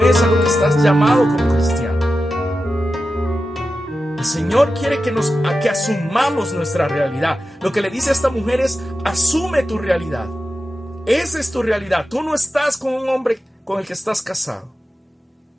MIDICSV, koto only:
0, 0, Header, 1, 2, 480
1, 0, Start_track
1, 0, Key_signature, -6, "minor"
1, 0, Tempo, 621762
1, 1074, Time_signature, 5, 2, 24, 8
1, 2999, Tempo, 646552
1, 3959, Tempo, 680272
1, 4919, Tempo, 727273
1, 5879, Tempo, 756620
1, 10150, End_track
2, 0, Start_track
2, 0, Title_t, "Koto"
2, 0, Program_c, 0, 107
2, 0, Note_on_c, 0, 56, 87
2, 0, Note_on_c, 0, 59, 81
2, 0, Note_on_c, 0, 65, 80
2, 0, Note_on_c, 0, 68, 85
2, 115, Note_on_c, 0, 58, 93
2, 162, Note_off_c, 0, 59, 0
2, 348, Note_off_c, 0, 65, 0
2, 351, Note_on_c, 0, 65, 88
2, 681, Note_off_c, 0, 68, 0
2, 823, Note_off_c, 0, 58, 0
2, 826, Note_on_c, 0, 58, 87
2, 1064, Note_off_c, 0, 58, 0
2, 1067, Note_on_c, 0, 58, 74
2, 1113, Note_off_c, 0, 56, 0
2, 1308, Note_on_c, 0, 70, 57
2, 1549, Note_off_c, 0, 58, 0
2, 1552, Note_on_c, 0, 58, 64
2, 1782, Note_on_c, 0, 66, 60
2, 1828, Note_off_c, 0, 65, 0
2, 2267, Note_on_c, 0, 63, 61
2, 2728, Note_off_c, 0, 70, 0
2, 2744, Note_off_c, 0, 66, 0
2, 2747, Note_on_c, 0, 66, 61
2, 3214, Note_off_c, 0, 58, 0
2, 3217, Note_on_c, 0, 58, 57
2, 3461, Note_off_c, 0, 58, 0
2, 3464, Note_on_c, 0, 58, 69
2, 3704, Note_off_c, 0, 58, 0
2, 3707, Note_on_c, 0, 58, 54
2, 3949, Note_off_c, 0, 58, 0
2, 3952, Note_on_c, 0, 58, 60
2, 4031, Note_off_c, 0, 63, 0
2, 4187, Note_on_c, 0, 67, 56
2, 4229, Note_off_c, 0, 66, 0
2, 4666, Note_on_c, 0, 62, 53
2, 5149, Note_off_c, 0, 67, 0
2, 5151, Note_on_c, 0, 67, 51
2, 5624, Note_off_c, 0, 58, 0
2, 5627, Note_on_c, 0, 58, 48
2, 5874, Note_on_c, 0, 63, 44
2, 5900, Note_on_c, 0, 66, 44
2, 5912, Note_off_c, 0, 62, 0
2, 5926, Note_on_c, 0, 70, 45
2, 5938, Note_off_c, 0, 67, 0
2, 5948, Note_on_c, 0, 75, 47
2, 7404, Note_off_c, 0, 58, 0
2, 8611, Note_off_c, 0, 63, 0
2, 8637, Note_off_c, 0, 66, 0
2, 8663, Note_off_c, 0, 70, 0
2, 8685, Note_off_c, 0, 75, 0
2, 10150, End_track
0, 0, End_of_file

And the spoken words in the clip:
es a lo que estás llamado como cristiano. El Señor quiere que nos que asumamos nuestra realidad. Lo que le dice a esta mujer es asume tu realidad. Esa es tu realidad. Tú no estás con un hombre con el que estás casado.